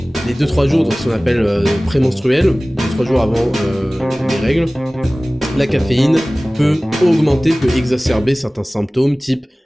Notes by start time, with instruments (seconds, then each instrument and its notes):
Already playing: fretless electric bass F1
0.15 fretless electric bass F1, snare, closed hi-hat
0.34 closed hi-hat
0.43 fretless electric bass D2
0.53 kick, closed hi-hat
0.71 fretless electric bass G2, closed hi-hat, shaker
0.90 snare, closed hi-hat
0.99 fretless electric bass G1
1.08 closed hi-hat, shaker
1.18 fretless electric bass E2
1.28 closed hi-hat
1.37 fretless electric bass D2
1.47 closed hi-hat
1.55 fretless electric bass E2
1.65 snare, closed hi-hat
1.84 kick, closed hi-hat, shaker
2.02 fretless electric bass G2, closed hi-hat
2.22 closed hi-hat
2.40 fretless electric bass C2, kick, closed hi-hat, shaker
2.60 closed hi-hat
2.77 fretless electric bass E2, snare, closed hi-hat
2.97 closed hi-hat
3.06 fretless electric bass C3
3.16 kick, closed hi-hat
3.34 fretless electric bass C2, snare, closed hi-hat, shaker
3.54 snare, closed hi-hat
3.62 fretless electric bass C2
3.72 closed hi-hat, shaker
3.81 fretless electric bass B1
3.91 closed hi-hat
4.00 fretless electric bass C3
4.10 snare, closed hi-hat
4.19 fretless electric bass C3
4.29 snare, closed hi-hat
4.38 fretless electric bass C2
4.47 kick, closed hi-hat, shaker
4.67 closed hi-hat
4.75 fretless electric bass C3
4.85 closed hi-hat
4.94 fretless electric bass C3
5.03 fretless electric bass B1, kick, closed hi-hat, shaker
5.23 closed hi-hat
5.41 fretless electric bass B1, snare, closed hi-hat
5.60 closed hi-hat
5.69 fretless electric bass G2
5.79 kick, closed hi-hat
5.97 fretless electric bass C3, closed hi-hat, shaker
6.16 snare, closed hi-hat
6.26 fretless electric bass C2
6.35 kick, snare, closed hi-hat, shaker
6.45 fretless electric bass A2
6.54 closed hi-hat
6.63 fretless electric bass G2
6.73 closed hi-hat
6.82 fretless electric bass A2
6.92 snare, closed hi-hat
7.11 snare, closed hi-hat
7.30 fretless electric bass C3, kick, closed hi-hat
7.49 snare, shaker
7.62 floor tom
7.68 fretless electric bass C2, kick, snare, shaker
8.06 fretless electric bass C2, kick, crash, shaker